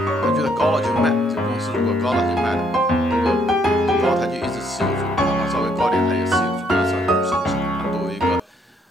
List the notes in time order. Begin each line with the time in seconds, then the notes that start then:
Already playing: G2 D#5 A#5 D#6
0.07 C#5 C#6
0.23 D#3 A#3 C#4 C5 C6
0.46 A#4 A#5
0.60 G#2 C4 C5 C6
0.84 A#4 A#5
0.96 A#2 C#4 G#4 D#5 G#5
1.37 G#2 C4
1.74 G2 A#3
2.12 F2 G#3 F4 F5
2.37 G#4 F5 G#5
2.53 F3 G#3 C4
2.74 C5 G5 C6
2.89 E2
3.11 A#4 A#5
3.26 G3 A#3 C4 G#4 G#5
3.49 G4 G5
3.64 F2 G#3 G#4 G#5
3.88 G4 G5
4.03 F3 G#3 C4 F4 C5 F5
4.42 C2
4.80 C1 C2
5.18 C#2 F3 C#5 G#5 C#6
5.54 F3 G#3 C#4
5.79 A#4 F#5 A#5
5.93 F#2 A#3
6.32 F3 A#3 C#4 F#5 C#6 F#6
6.70 F#2 A3 F5 F6
7.07 F#3 A3 C#4 D#5 D#6
7.32 C#5 G#5 C#6
7.45 C#2 F3
7.84 F3 G#3 C#4
8.21 F2 A#4 A#5